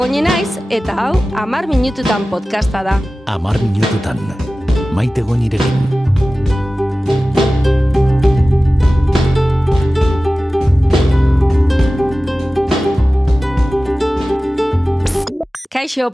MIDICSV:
0, 0, Header, 1, 3, 480
1, 0, Start_track
1, 0, Tempo, 591716
1, 929, Time_signature, 12, 3, 24, 8
1, 11651, End_track
2, 0, Start_track
2, 0, Title_t, "Upright bass"
2, 0, Program_c, 0, 32
2, 0, Note_on_c, 0, 43, 85
2, 189, Note_off_c, 0, 43, 0
2, 207, Note_on_c, 0, 43, 84
2, 655, Note_off_c, 0, 43, 0
2, 686, Note_on_c, 0, 43, 88
2, 908, Note_off_c, 0, 43, 0
2, 921, Note_on_c, 0, 43, 85
2, 1611, Note_off_c, 0, 43, 0
2, 1642, Note_on_c, 0, 55, 79
2, 2358, Note_off_c, 0, 55, 0
2, 2358, Note_on_c, 0, 38, 93
2, 2809, Note_off_c, 0, 38, 0
2, 2849, Note_on_c, 0, 43, 74
2, 3068, Note_off_c, 0, 43, 0
2, 3089, Note_on_c, 0, 43, 77
2, 3534, Note_off_c, 0, 43, 0
2, 3563, Note_on_c, 0, 43, 95
2, 3801, Note_off_c, 0, 43, 0
2, 3801, Note_on_c, 0, 36, 99
2, 4490, Note_off_c, 0, 36, 0
2, 4522, Note_on_c, 0, 48, 83
2, 5238, Note_off_c, 0, 48, 0
2, 5238, Note_on_c, 0, 43, 92
2, 5688, Note_off_c, 0, 43, 0
2, 5725, Note_on_c, 0, 36, 76
2, 5945, Note_off_c, 0, 36, 0
2, 5962, Note_on_c, 0, 36, 86
2, 6410, Note_off_c, 0, 36, 0
2, 6443, Note_on_c, 0, 36, 99
2, 6664, Note_off_c, 0, 36, 0
2, 6679, Note_on_c, 0, 36, 97
2, 7369, Note_off_c, 0, 36, 0
2, 7400, Note_on_c, 0, 48, 88
2, 8122, Note_off_c, 0, 48, 0
2, 8122, Note_on_c, 0, 43, 99
2, 8572, Note_off_c, 0, 43, 0
2, 8603, Note_on_c, 0, 36, 77
2, 8825, Note_off_c, 0, 36, 0
2, 8841, Note_on_c, 0, 36, 92
2, 9292, Note_off_c, 0, 36, 0
2, 9326, Note_on_c, 0, 38, 95
2, 9565, Note_on_c, 0, 31, 95
2, 9577, Note_off_c, 0, 38, 0
2, 10255, Note_off_c, 0, 31, 0
2, 10283, Note_on_c, 0, 43, 83
2, 11010, Note_off_c, 0, 43, 0
2, 11010, Note_on_c, 0, 38, 90
2, 11459, Note_off_c, 0, 38, 0
2, 11489, Note_on_c, 0, 31, 73
2, 11651, Note_off_c, 0, 31, 0
2, 11651, End_track
3, 0, Start_track
3, 0, Title_t, "Drums"
3, 207, Note_on_c, 9, 42, 80
3, 230, Note_on_c, 9, 38, 93
3, 288, Note_off_c, 9, 42, 0
3, 311, Note_off_c, 9, 38, 0
3, 685, Note_on_c, 9, 42, 56
3, 767, Note_off_c, 9, 42, 0
3, 922, Note_on_c, 9, 42, 74
3, 924, Note_on_c, 9, 36, 99
3, 1003, Note_off_c, 9, 42, 0
3, 1005, Note_off_c, 9, 36, 0
3, 1401, Note_on_c, 9, 42, 61
3, 1403, Note_on_c, 9, 36, 78
3, 1482, Note_off_c, 9, 42, 0
3, 1484, Note_off_c, 9, 36, 0
3, 1642, Note_on_c, 9, 42, 69
3, 1665, Note_on_c, 9, 38, 88
3, 1723, Note_off_c, 9, 42, 0
3, 1746, Note_off_c, 9, 38, 0
3, 2120, Note_on_c, 9, 36, 77
3, 2120, Note_on_c, 9, 42, 60
3, 2201, Note_off_c, 9, 36, 0
3, 2202, Note_off_c, 9, 42, 0
3, 2359, Note_on_c, 9, 42, 69
3, 2360, Note_on_c, 9, 36, 78
3, 2440, Note_off_c, 9, 42, 0
3, 2441, Note_off_c, 9, 36, 0
3, 2839, Note_on_c, 9, 42, 52
3, 2862, Note_on_c, 9, 38, 29
3, 2920, Note_off_c, 9, 42, 0
3, 2943, Note_off_c, 9, 38, 0
3, 3080, Note_on_c, 9, 42, 66
3, 3103, Note_on_c, 9, 38, 101
3, 3161, Note_off_c, 9, 42, 0
3, 3184, Note_off_c, 9, 38, 0
3, 3561, Note_on_c, 9, 42, 67
3, 3642, Note_off_c, 9, 42, 0
3, 3797, Note_on_c, 9, 42, 78
3, 3799, Note_on_c, 9, 36, 107
3, 3878, Note_off_c, 9, 42, 0
3, 3880, Note_off_c, 9, 36, 0
3, 4280, Note_on_c, 9, 42, 65
3, 4361, Note_off_c, 9, 42, 0
3, 4518, Note_on_c, 9, 42, 72
3, 4541, Note_on_c, 9, 38, 87
3, 4599, Note_off_c, 9, 42, 0
3, 4622, Note_off_c, 9, 38, 0
3, 5000, Note_on_c, 9, 36, 74
3, 5000, Note_on_c, 9, 42, 56
3, 5081, Note_off_c, 9, 36, 0
3, 5081, Note_off_c, 9, 42, 0
3, 5239, Note_on_c, 9, 36, 69
3, 5239, Note_on_c, 9, 42, 75
3, 5320, Note_off_c, 9, 36, 0
3, 5320, Note_off_c, 9, 42, 0
3, 5722, Note_on_c, 9, 42, 55
3, 5745, Note_on_c, 9, 38, 31
3, 5803, Note_off_c, 9, 42, 0
3, 5826, Note_off_c, 9, 38, 0
3, 5958, Note_on_c, 9, 42, 75
3, 5980, Note_on_c, 9, 38, 106
3, 6039, Note_off_c, 9, 42, 0
3, 6062, Note_off_c, 9, 38, 0
3, 6441, Note_on_c, 9, 42, 60
3, 6522, Note_off_c, 9, 42, 0
3, 6680, Note_on_c, 9, 36, 106
3, 6681, Note_on_c, 9, 42, 74
3, 6761, Note_off_c, 9, 36, 0
3, 6762, Note_off_c, 9, 42, 0
3, 7159, Note_on_c, 9, 42, 65
3, 7161, Note_on_c, 9, 36, 82
3, 7240, Note_off_c, 9, 42, 0
3, 7242, Note_off_c, 9, 36, 0
3, 7400, Note_on_c, 9, 42, 71
3, 7422, Note_on_c, 9, 38, 93
3, 7481, Note_off_c, 9, 42, 0
3, 7504, Note_off_c, 9, 38, 0
3, 7881, Note_on_c, 9, 36, 75
3, 7881, Note_on_c, 9, 42, 65
3, 7904, Note_on_c, 9, 38, 30
3, 7962, Note_off_c, 9, 36, 0
3, 7962, Note_off_c, 9, 42, 0
3, 7985, Note_off_c, 9, 38, 0
3, 8122, Note_on_c, 9, 36, 78
3, 8122, Note_on_c, 9, 42, 66
3, 8203, Note_off_c, 9, 36, 0
3, 8203, Note_off_c, 9, 42, 0
3, 8606, Note_on_c, 9, 42, 65
3, 8687, Note_off_c, 9, 42, 0
3, 8845, Note_on_c, 9, 42, 85
3, 8868, Note_on_c, 9, 38, 94
3, 8926, Note_off_c, 9, 42, 0
3, 8949, Note_off_c, 9, 38, 0
3, 9328, Note_on_c, 9, 42, 66
3, 9409, Note_off_c, 9, 42, 0
3, 9564, Note_on_c, 9, 42, 84
3, 9565, Note_on_c, 9, 36, 95
3, 9645, Note_off_c, 9, 42, 0
3, 9646, Note_off_c, 9, 36, 0
3, 10051, Note_on_c, 9, 42, 58
3, 10132, Note_off_c, 9, 42, 0
3, 10288, Note_on_c, 9, 42, 69
3, 10311, Note_on_c, 9, 38, 91
3, 10369, Note_off_c, 9, 42, 0
3, 10392, Note_off_c, 9, 38, 0
3, 10769, Note_on_c, 9, 36, 75
3, 10772, Note_on_c, 9, 42, 57
3, 10851, Note_off_c, 9, 36, 0
3, 10853, Note_off_c, 9, 42, 0
3, 11010, Note_on_c, 9, 36, 80
3, 11011, Note_on_c, 9, 42, 66
3, 11091, Note_off_c, 9, 36, 0
3, 11092, Note_off_c, 9, 42, 0
3, 11495, Note_on_c, 9, 42, 56
3, 11517, Note_on_c, 9, 38, 28
3, 11576, Note_off_c, 9, 42, 0
3, 11599, Note_off_c, 9, 38, 0
3, 11651, End_track
0, 0, End_of_file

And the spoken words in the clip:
goni naiz eta hau amar minututan podcasta da. Amar minututan, maite gonirekin. Kaixo